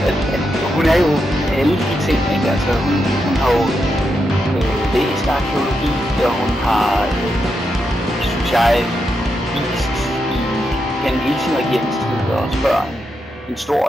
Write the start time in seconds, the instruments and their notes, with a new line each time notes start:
Already playing: overdriven electric guitar G2 D3 G3 A3 A4
0.05 picked electric bass G1, distorted electric guitar G2 D3 G3 B3 D4, overdriven electric guitar G4, kick
0.22 picked electric bass G1, distorted electric guitar G2 D3 G3 B3, overdriven electric guitar B3 B4, kick, crash
0.37 picked electric bass G1, distorted electric guitar G2 D3 G3 B3, overdriven electric guitar G2 D3 G3 B3 B4
0.52 picked electric bass G1, distorted electric guitar G2 D3 G3 B3 D4, overdriven electric guitar G2 D3 G3, snare, crash
0.68 picked electric bass F2, distorted electric guitar G2 D3 G3 B3, overdriven electric guitar C4 C5
0.83 picked electric bass G1, overdriven electric guitar G2 D3 G3 D4 D5, distorted electric guitar G2 D3 G3 B3 D4, kick, crash
1.00 picked electric bass G1, distorted electric guitar G2 D3 G3 B3
1.15 picked electric bass G1, distorted electric guitar G2 D3 G3 B3, snare, crash
1.30 picked electric bass G1, distorted electric guitar G2 D3 G3 B3 D4, kick
1.46 picked electric bass G1, distorted electric guitar G2 D3 G3 B3, kick, crash
1.62 picked electric bass G1, distorted electric guitar G2 D3 G3 B3, overdriven electric guitar G2 D3 G3
1.77 picked electric bass G1, overdriven electric guitar G2 D3 G3, distorted electric guitar G2 D3 G3 B3 D4, snare, crash
1.94 picked electric bass G1, distorted electric guitar G2 D3 G3 B3
2.09 picked electric bass G1, overdriven electric guitar C3 G3 C4 G4, distorted electric guitar C3 G3 C4 E4, kick, crash
2.26 picked electric bass G1, distorted electric guitar C3 G3 C4
2.41 picked electric bass G1, distorted electric guitar C3 G3 C4, snare, crash
2.56 picked electric bass G1, distorted electric guitar C3 G3 C4 E4, overdriven electric guitar B3 B4, kick
2.72 picked electric bass G1, distorted electric guitar C3 G3 C4, overdriven electric guitar C4 C5, kick, crash
2.88 picked electric bass G1, distorted electric guitar C3 G3 C4, overdriven electric guitar C3 G3 C4 C5
3.03 picked electric bass G1, overdriven electric guitar C3 G3 C4 C5, distorted electric guitar C3 G3 C4 E4, snare, crash
3.20 picked electric bass F2, distorted electric guitar C3 G3 C4, overdriven electric guitar D4 D5
3.35 picked electric bass G1, overdriven electric guitar C3 G3 C4 E4 E5, distorted electric guitar C3 G3 C4 E4, kick, crash
3.51 picked electric bass G1, distorted electric guitar C3 G3 C4
3.66 picked electric bass G1, distorted electric guitar C3 G3 C4, snare, crash
3.82 picked electric bass G1, distorted electric guitar C3 G3 C4 E4, kick
3.98 picked electric bass G1, distorted electric guitar C3 G3 C4, kick, snare
4.13 picked electric bass G1, distorted electric guitar C3 G3 C4, overdriven electric guitar C3 G3 C4
4.29 picked electric bass G1, overdriven electric guitar C3 G3 C4, distorted electric guitar C3 G3 C4 E4, mid tom
4.45 picked electric bass G1, distorted electric guitar C3 G3 C4, floor tom
4.61 picked electric bass C2, distorted electric guitar C3 G3 C4 E4, kick, open hi-hat
4.76 picked electric bass C2, distorted electric guitar C3 G3 C4 E4, open hi-hat
4.85 kick
4.92 picked electric bass C2, distorted electric guitar C3 G3 C4 E4, snare, open hi-hat
5.08 picked electric bass G2, distorted electric guitar C3 G3 C4 E4, open hi-hat
5.24 picked electric bass C2, distorted electric guitar C3 G3 C4 E4, kick, open hi-hat
5.38 picked electric bass C2, distorted electric guitar C3 G3 C4 E4, kick, open hi-hat
5.55 picked electric bass C2, distorted electric guitar C3 G3 C4 E4, snare, open hi-hat
5.71 picked electric bass C2, distorted electric guitar C3 G3 C4 E4, kick, open hi-hat
5.86 picked electric bass C2, distorted electric guitar C3 G3 C4 E4, kick, open hi-hat
6.01 picked electric bass C2, distorted electric guitar C3 G3 C4 E4, open hi-hat
6.10 kick
6.17 picked electric bass C2, distorted electric guitar C3 G3 C4 E4, snare, open hi-hat
6.32 picked electric bass G2, distorted electric guitar C3 G3 C4 E4, open hi-hat
6.48 picked electric bass C2, distorted electric guitar C3 G3 C4 E4, kick, open hi-hat
6.64 picked electric bass C2, distorted electric guitar C3 G3 C4 E4, kick, open hi-hat
6.79 picked electric bass C2, distorted electric guitar C3 G3 C4 E4, snare, open hi-hat
6.95 picked electric bass C2, distorted electric guitar C3 G3 C4 E4, kick, open hi-hat
7.10 picked electric bass A#1, distorted electric guitar A#2 D3 F3 A#3 D4, kick, open hi-hat
7.26 picked electric bass A#1, distorted electric guitar A#2 D3 F3 A#3 D4, open hi-hat
7.35 kick
7.42 picked electric bass A#1, distorted electric guitar A#2 D3 F3 A#3 D4, snare, open hi-hat
7.58 picked electric bass F2, distorted electric guitar A#2 D3 F3 A#3 D4, open hi-hat
7.74 picked electric bass A#1, distorted electric guitar A#2 D3 F3 A#3 D4, kick, open hi-hat
7.90 picked electric bass A#1, distorted electric guitar A#2 D3 F3 A#3 D4, kick, open hi-hat
8.07 picked electric bass A#1, distorted electric guitar A#2 D3 F3 A#3 D4, snare, open hi-hat
8.23 picked electric bass A#1, distorted electric guitar A#2 D3 F3 A#3 D4, kick, open hi-hat
8.40 picked electric bass A#1, distorted electric guitar A#2 D3 F3 A#3 D4, kick, open hi-hat
8.57 picked electric bass A#1, distorted electric guitar A#2 D3 F3 A#3 D4, open hi-hat
8.65 kick
8.73 picked electric bass A#1, distorted electric guitar A#2 D3 F3 A#3 D4, snare, open hi-hat
8.90 picked electric bass F2, distorted electric guitar A#2 D3 F3 A#3 D4, open hi-hat
9.07 picked electric bass A#1, distorted electric guitar A#2 D3 F3 A#3 D4, kick, open hi-hat
9.24 picked electric bass A#1, distorted electric guitar A#2 D3 F3 A#3 D4, kick, open hi-hat
9.42 picked electric bass A#1, distorted electric guitar A#2 D3 F3 A#3 D4, snare
9.61 picked electric bass A#1, distorted electric guitar A#2 D3 F3 A#3 D4, snare
9.78 picked electric bass C2, distorted electric guitar C3 G3 C4, kick, crash
9.83 distorted electric guitar E4
9.98 kick, crash
10.17 crash
10.35 kick, crash
10.54 crash
10.72 kick, crash
10.90 crash
11.09 kick, crash
11.27 crash
11.47 snare
11.64 high tom
11.83 high tom
12.02 mid tom
12.19 mid tom
12.38 floor tom
12.51 picked electric bass C2, distorted electric guitar C3 G3 C4, kick, snare, crash
12.55 distorted electric guitar E4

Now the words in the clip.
at, at hun er jo alle de ting, ikke? Altså, hun, hun har jo øh, læst arkeologi, og hun har, øh, synes jeg, vist i gennem hele sin regeringstid og spørger en, en stor